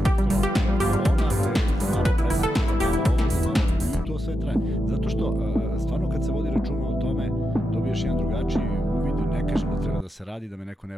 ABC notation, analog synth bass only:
X:1
M:4/4
L:1/16
Q:1/4=120
K:Am
V:1 name="Analog synth bass" clef=bass
z2 G,,, z3 G,,, z3 G,, z2 G,,, G,, E,,, | z2 F,,, z3 E,,, z3 E,,, z2 E,,, E,,, E,,, | A,,,16- | A,,,16 |
E,,,16 |]